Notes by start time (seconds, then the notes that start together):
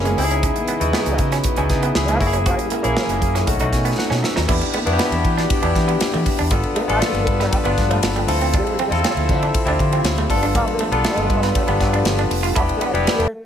Already playing: F#1 E3 F#3 A#3 C#4 E4 G#4 A#4
0.05 G#3 G#4, closed hi-hat
0.17 C#2 C#3 B3 D#4 E4 G4 D#5, muted clean electric guitar stroke, open hi-hat
0.24 G#4
0.30 C#4, closed hi-hat
0.43 C#4, kick, closed hi-hat
0.56 muted clean electric guitar stroke, closed hi-hat
0.68 B3, closed hi-hat
0.80 D#2 B3 D#4 E4 F#4, closed hi-hat
0.93 B3, snare
1.06 C#2, muted clean electric guitar stroke, closed hi-hat
1.18 C#3, kick, closed hi-hat
1.32 C#4, snare, closed hi-hat
1.44 kick, closed hi-hat
1.56 C#2 B3 C#4 D#4 E4 G#4, closed hi-hat
1.69 C#3 D#4 B4, muted clean electric guitar stroke, kick, snare, closed hi-hat
1.83 B3, closed hi-hat
1.95 C#2 G#4 E5, snare
2.08 G#3 E4 C#5, closed hi-hat
2.19 F#1 F#3 A#3 C#4 E4 F#4 G#4 A#4, muted clean electric guitar stroke, kick, open hi-hat
2.27 G#4
2.33 C#4, closed hi-hat
2.46 F#4, kick, closed hi-hat
2.59 muted clean electric guitar stroke, closed hi-hat
2.70 A#3, closed hi-hat
2.83 A#1 A#3 C#4 E4 G#4, closed hi-hat
2.97 A#3, snare
3.09 F#1, muted clean electric guitar stroke, closed hi-hat
3.21 F#2, kick, closed hi-hat
3.35 C#4, snare, closed hi-hat
3.46 B1 A3 B3 C#4 D#4 F#4, kick, closed hi-hat
3.59 B1 A3 C#4 D#4 F#4, closed hi-hat
3.72 B2 G#5, muted clean electric guitar stroke, kick, snare, closed hi-hat
3.85 B3, closed hi-hat
3.98 F#5, snare
4.10 B2 C#4, snare
4.23 E5, muted clean electric guitar stroke, snare
4.36 D#2 D#4, snare
4.48 E2 E3 B3 D4 E4 G4, kick, crash
4.61 muted clean electric guitar stroke, ride
4.73 B3, ride
4.86 F2 B3 D4 E4 F#4, ride
4.93 G4
4.99 B3, snare, ride
5.12 E2, muted clean electric guitar stroke, ride
5.25 E3, kick, ride
5.37 D4, snare, ride
5.50 kick, ride
5.62 E2 B3 D4 E4 G4, ride
5.75 E3, muted clean electric guitar stroke, kick, snare, ride
5.88 B3, ride
6.00 muted fingered electric bass stroke, snare, ride
6.14 E3 A3, ride
6.26 muted clean electric guitar stroke, kick, open hi-hat, ride
6.38 E2 D4, ride
6.50 G1 F3 G3 B3 D4 F4 A4 B4, kick, hi-hat pedal, ride
6.63 muted clean electric guitar stroke, ride
6.76 A3, ride
6.88 A1 B3 D4 F4 A4, ride
7.02 A3, snare, ride
7.14 G1, muted clean electric guitar stroke, ride
7.27 G2, kick, ride
7.40 B3, snare, ride
7.52 kick, ride
7.64 G1 B3 D4 F4 B4, ride
7.78 G2, muted clean electric guitar stroke, kick, snare, ride
7.91 A3, ride
8.02 G1, snare, ride
8.16 G3, ride
8.28 D2 D3 C4 E4 F4 A4 E5, muted clean electric guitar stroke, open hi-hat, ride
8.41 C4, ride
8.53 D4, kick, hi-hat pedal, ride
8.67 muted clean electric guitar stroke, ride
8.79 C4, ride
8.91 E2 C4 E4 F4 A4, ride
9.04 C4, snare, ride
9.16 D2, muted clean electric guitar stroke, ride
9.29 D3, kick, ride
9.42 D4, ride
9.54 kick, ride
9.65 D2 C4 D4 E4 F4 G4, ride
9.79 D3, muted clean electric guitar stroke, kick, ride
9.92 C4, ride
10.04 D2, snare, ride
10.18 A3, ride
10.29 G1 G3 A3 D4 F4 A4 B4, muted clean electric guitar stroke, kick, open hi-hat, ride
10.36 B3
10.43 D4, ride
10.55 G3, kick, hi-hat pedal, ride
10.67 muted clean electric guitar stroke, ride
10.79 A3, ride
10.91 B1 B3 D4 F4 A4, ride
11.04 A3, snare, ride
11.17 G1, muted clean electric guitar stroke, ride
11.30 G2, kick, ride
11.43 B3, snare, ride
11.55 kick, ride
11.67 G1 B3 D4 F4 G4, ride
11.81 G2, muted clean electric guitar stroke, kick, snare, ride
11.93 D4, ride
12.05 G1, snare, ride
12.18 D4, ride
12.31 F1, muted clean electric guitar stroke, open hi-hat, ride
12.43 F4, ride
12.55 E1 E3 B3 D4 E4 G4, kick, hi-hat pedal, ride
12.69 muted clean electric guitar stroke, ride
12.81 B3, ride
12.93 F1 B3 D4 E4 G4, ride
13.07 B3, snare, ride
13.19 E1, muted clean electric guitar stroke, ride